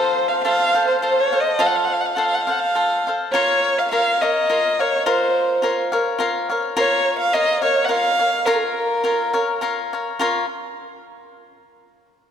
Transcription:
Already playing: cavaquinho F4 A4 C5 F5, violin C5
0.28 violin F5
0.44 cavaquinho F4 A4 C5 F5, violin F5
0.74 cavaquinho A4 C5 F5
0.88 violin C5
1.01 cavaquinho F4 A4 C5 F5, violin C5
1.20 violin C#5
1.32 cavaquinho A4 C5 F5
1.40 violin D#5
1.59 cavaquinho F4 A4 C5 F5, violin F5
1.66 violin F#5
1.76 violin F5
1.84 violin F#5
1.93 violin F5
2.00 violin F#5
2.06 violin F5
2.14 cavaquinho F4 A4, violin F#5
2.18 cavaquinho C5 F5
2.24 violin F5
2.35 violin F#5
2.41 violin F5
2.47 cavaquinho A4 C5 F5, violin F#5
2.59 violin F5
2.75 cavaquinho F4 A4 C5 F5
3.07 cavaquinho A4 C5 F5
3.32 cavaquinho F4 A#4 C#5 F5, violin C#5
3.78 violin F5
3.91 cavaquinho F4 A#4 C#5 F5, violin F5
4.21 cavaquinho A#4 C#5 F5, violin D#5
4.49 cavaquinho F4 A#4 C#5 F5
4.79 cavaquinho A#4 C#5 F5, violin C#5
5.06 cavaquinho F4 A#4 F5, violin C5
5.62 cavaquinho F4 A#4 C#5 F5
5.92 cavaquinho A#4 C#5 F5
6.18 cavaquinho F4 A#4 C#5 F5
6.50 cavaquinho A#4 C#5 F5
6.77 cavaquinho F4 A#4 C#5 F5, violin C#5
7.19 violin F5
7.33 cavaquinho F4 A#4 C#5 F5, violin D#5
7.62 cavaquinho A#4 C#5 F5, violin C#5
7.85 cavaquinho F4, violin F#5
7.89 cavaquinho A#4 C#5 F5, violin F5
8.19 cavaquinho A#4 C#5 F5
8.46 cavaquinho F4 A#4 C#5 F5, violin A#4
8.54 violin A4
8.62 violin A#4
9.04 cavaquinho F4 A#4 C#5 F5
9.33 cavaquinho A#4 C#5 F5
9.61 cavaquinho F4 A#4 C#5 F5
9.93 cavaquinho A#4 C#5 F5
10.19 cavaquinho F4 A#4 C#5 F5

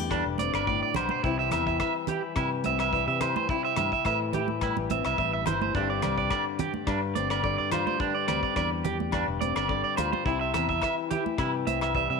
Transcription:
Already playing: fingered electric bass E2, nylon-string guitar G2 D3 G3 C4
0.00 nylon-string guitar G4
0.11 nylon-string guitar G2, clean electric guitar D4, kick, cross-stick, low agogo
0.26 fingered electric bass E1
0.38 nylon-string guitar C4, clean electric guitar D5, closed hi-hat, high conga
0.54 fingered electric bass G1, clean electric guitar D5, cross-stick, low agogo
0.67 nylon-string guitar A2, clean electric guitar D5, kick
0.83 clean electric guitar D5
0.94 fingered electric bass B1, nylon-string guitar B2, clean electric guitar C5, closed hi-hat, low conga, low agogo
1.09 clean electric guitar C5, high conga
1.23 fingered electric bass C2, nylon-string guitar C3 E3 G3 C4 E4, clean electric guitar E4, kick
1.39 clean electric guitar E5
1.51 fingered electric bass E2, nylon-string guitar C4, clean electric guitar E5, cross-stick, closed hi-hat, low conga, low agogo
1.67 clean electric guitar E5, kick
1.80 nylon-string guitar E3, clean electric guitar E5, kick, cross-stick, low agogo
2.07 nylon-string guitar E4, clean electric guitar G4, closed hi-hat, low conga
2.36 nylon-string guitar G2, fingered electric bass C3, clean electric guitar E4, kick, cross-stick, low agogo
2.64 fingered electric bass C2, nylon-string guitar C4, clean electric guitar E5, closed hi-hat, high conga
2.79 clean electric guitar E5, cross-stick, low agogo
2.92 nylon-string guitar E3 G3, clean electric guitar E5, kick
3.07 fingered electric bass C3, clean electric guitar E5
3.21 nylon-string guitar E4, clean electric guitar C5, cross-stick, closed hi-hat, low conga, low agogo
3.36 clean electric guitar C5, high conga
3.49 nylon-string guitar C3 E4, clean electric guitar E4, kick
3.65 clean electric guitar E5
3.76 fingered electric bass G2, nylon-string guitar C4, clean electric guitar E5, cross-stick, closed hi-hat, high conga, low conga, low agogo
3.92 clean electric guitar E5, kick
4.05 fingered electric bass A2, nylon-string guitar E3, clean electric guitar E5, kick, cross-stick, low agogo
4.33 nylon-string guitar E4, clean electric guitar G4, closed hi-hat, low conga
4.48 high conga
4.61 nylon-string guitar G2, clean electric guitar E4, kick, cross-stick, low agogo
4.77 fingered electric bass A1, high conga
4.90 nylon-string guitar C4, clean electric guitar E5, closed hi-hat, high conga, low conga
5.05 fingered electric bass C2, clean electric guitar E5, cross-stick, low agogo
5.18 fingered electric bass A1, nylon-string guitar E3 G3, clean electric guitar E5, kick
5.33 clean electric guitar E5
5.46 fingered electric bass G1, nylon-string guitar E4, clean electric guitar C5, closed hi-hat, low conga, low agogo
5.61 clean electric guitar C5, high conga
5.75 fingered electric bass G1, nylon-string guitar G2 D3 G3 C4 G4, clean electric guitar D4, kick
5.90 clean electric guitar D5
6.02 fingered electric bass C2, nylon-string guitar C4, clean electric guitar D5, cross-stick, closed hi-hat, low conga, low agogo
6.18 clean electric guitar D5, kick
6.30 nylon-string guitar D3, clean electric guitar D5, kick, cross-stick, low agogo
6.59 clean electric guitar G4, closed hi-hat, low conga
6.74 high conga
6.87 nylon-string guitar G2, fingered electric bass G2, clean electric guitar D4, kick, cross-stick, low agogo
7.15 fingered electric bass G1, nylon-string guitar C4, clean electric guitar D5, closed hi-hat, high conga
7.30 clean electric guitar D5, cross-stick, low agogo
7.43 nylon-string guitar D3 G3, clean electric guitar D5, kick
7.58 fingered electric bass G2, clean electric guitar D5
7.72 nylon-string guitar F4, clean electric guitar C5, cross-stick, closed hi-hat, low conga, low agogo
7.87 clean electric guitar C5, high conga
7.99 nylon-string guitar G2 G4, clean electric guitar D4, kick
8.14 clean electric guitar D5
8.28 fingered electric bass D2, nylon-string guitar C4, clean electric guitar D5, cross-stick, closed hi-hat, low conga, low agogo
8.43 clean electric guitar D5, kick
8.56 fingered electric bass E2, nylon-string guitar D3, clean electric guitar D5, kick, cross-stick, low agogo
8.85 clean electric guitar G4, nylon-string guitar G4, closed hi-hat, low conga
9.00 high conga
9.12 nylon-string guitar G2, clean electric guitar D4, kick, cross-stick, low agogo
9.28 fingered electric bass E1
9.41 nylon-string guitar C4, clean electric guitar D5, closed hi-hat, high conga
9.56 fingered electric bass G1, clean electric guitar D5, cross-stick, low agogo
9.69 nylon-string guitar D3 G3, clean electric guitar D5, kick
9.84 clean electric guitar D5
9.97 fingered electric bass D2, nylon-string guitar F4, clean electric guitar C5, closed hi-hat, low conga, low agogo
10.13 clean electric guitar C5, high conga
10.26 fingered electric bass C2, nylon-string guitar C3 E4, clean electric guitar E4, kick
10.41 clean electric guitar E5
10.54 fingered electric bass E2, nylon-string guitar C4, clean electric guitar E5, cross-stick, closed hi-hat, low conga, low agogo
10.69 clean electric guitar E5, kick
10.81 nylon-string guitar E3, clean electric guitar E5, kick, cross-stick, low agogo
11.11 nylon-string guitar E4, clean electric guitar G4, closed hi-hat, low conga
11.26 high conga
11.38 nylon-string guitar G2, fingered electric bass C3, clean electric guitar E4, kick, cross-stick, low agogo
11.67 fingered electric bass C2, nylon-string guitar C4, clean electric guitar E5, closed hi-hat, high conga
11.81 clean electric guitar E5, cross-stick, low agogo
11.95 nylon-string guitar E3 G3, clean electric guitar E5, kick
12.10 fingered electric bass C3, clean electric guitar E5

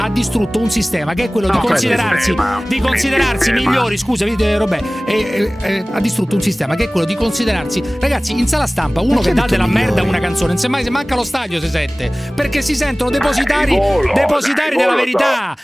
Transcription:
Already playing: upright bass B1, grand piano D#3 G#3 C#4 F#4 A#4
0.00 trumpet G#4
0.24 grand piano F#3 B3 E4 A4 D5, trumpet F#4
0.36 upright bass D2, floor tom
0.50 floor tom
0.64 snare
0.77 upright bass E2, high tom
0.91 high tom
1.04 mid tom
1.17 upright bass F#2, grand piano F#3 B3 E4 A4 D5, snare, hi-hat pedal
1.44 kick, crash
1.57 upright bass G2
1.83 alto saxophone E3, trumpet E4
1.97 upright bass F2, alto saxophone C4, trumpet C5, hi-hat pedal, ride
2.24 kick, ride
2.37 upright bass E2, grand piano G3 C4 F4 B4 E5, alto saxophone B3, trumpet B4, ride
2.64 muted upright bass stroke, snare
2.75 upright bass D2, grand piano F3, alto saxophone G#3, trumpet G#4 A4, ride
2.79 alto saxophone A3, grand piano B3 E4 A4 D5
2.95 alto saxophone F#3, trumpet F#4
3.04 alto saxophone G3, trumpet G4, snare
3.18 upright bass A1, grand piano G3 C4 F4 B4 E5, hi-hat pedal, ride
3.58 upright bass B1, ride
3.86 snare, ride
3.98 upright bass C2, ride
4.26 alto saxophone F3, trumpet F4
4.38 upright bass D2, alto saxophone D4, trumpet D5, hi-hat pedal, ride
4.65 muted upright bass stroke, snare
4.79 upright bass F2, grand piano D#3 G#3 C#4 F#4 B4, alto saxophone C4, trumpet C5, ride
5.06 grand piano E3 A3 D4 G4 C5, snare
5.18 upright bass G2, alto saxophone B3, trumpet B4, ride
5.46 alto saxophone A3, trumpet A4, kick
5.59 upright bass C3, hi-hat pedal, ride
5.86 grand piano D3 G3 C4 F4 B4, ride
6.00 upright bass B2, ride
6.27 grand piano E3 A3 D4 G4 B4
6.40 upright bass A2, ride
6.67 alto saxophone E4, trumpet E5
6.80 upright bass G2, alto saxophone D4, trumpet D5, hi-hat pedal, ride
7.08 snare, ride
7.20 upright bass F#2, grand piano D3 C#4 F#4 G4 A4, alto saxophone C#4, trumpet C#5, ride
7.47 alto saxophone B3, trumpet B4, kick, ride
7.61 upright bass E2, grand piano E3 A3 D4 G4 B4
7.74 upright bass D2
7.87 upright bass A1, kick
8.01 upright bass D2, hi-hat pedal, ride
8.28 grand piano D3 G3 C#4 F#4 A4
8.41 upright bass B1, hi-hat pedal, ride
8.68 ride
8.81 upright bass A1, grand piano E3 A3 D4 G4 B4, ride
9.08 alto saxophone D3, trumpet D4, snare
9.21 upright bass G1, alto saxophone B3, trumpet B4, hi-hat pedal, ride
9.60 upright bass B1, alto saxophone A3, trumpet A4, ride
9.86 alto saxophone G3, grand piano G3 B3 E4 A4 C#5, trumpet G4
10.02 upright bass D2, ride
10.28 snare
10.42 upright bass A2, hi-hat pedal, ride
10.82 upright bass F#2, grand piano E3 A3 D4 G4 B4, ride
11.08 muted upright bass stroke, kick
11.22 upright bass E2, ride
11.50 alto saxophone G4
11.62 upright bass C#2, alto saxophone E4, hi-hat pedal, ride
11.88 snare, ride
12.02 upright bass B1, grand piano F#3 B3 E4 A4 C#5
12.31 alto saxophone G4
12.42 upright bass A1, grand piano F#3 B3 E4 A4 C#5, alto saxophone A4, ride
12.83 upright bass G#1, hi-hat pedal, ride
13.10 grand piano F#3 B3 E4 A4 D5, alto saxophone A4
13.23 upright bass F#1, ride
13.50 ride
13.63 upright bass A1, grand piano E3 A3 D4 G#4 B4, ride
13.89 alto saxophone G4, snare
14.03 upright bass E2, alto saxophone E4, hi-hat pedal, ride

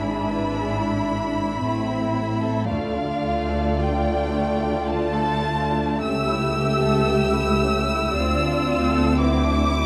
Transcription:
Already playing: double bass section G#1, cello section G#2, viola section D4 E4, violin section E5 B5
0.01 violin section G#4
0.29 violin section B4
0.57 violin section G#4
0.83 violin section E4
1.10 violin section D4
1.36 violin section E4
1.63 double bass section A1, cello section A2, violin section A3, viola section C4 E4
1.90 violin section C4
2.16 violin section E4
2.43 violin section A4
2.69 double bass section D2, cello section D2, viola section A3 F4, violin section A3 D5 F5
2.96 violin section D4
3.23 violin section F4
3.52 violin section A4
3.79 violin section F4 G5
4.08 violin section D4
4.35 violin section A3
4.61 violin section D4
4.87 violin section F4 A5
5.15 violin section A4
5.44 violin section F4
5.73 violin section D4
6.01 double bass section C#2, cello section C#2, violin section C#4 E5 E6, viola section G4
6.29 violin section E4
6.57 violin section G4
6.83 violin section A4
7.11 violin section G4
7.36 violin section E4
7.63 violin section C#4
7.90 violin section E4
8.15 cello section D2, double bass section D2, viola section C4 F4, violin section C4 D5
8.42 violin section D4
8.68 violin section F4
8.94 violin section A4
9.19 violin section B3 E5 D6, viola section E4
9.46 violin section D4
9.71 violin section E4

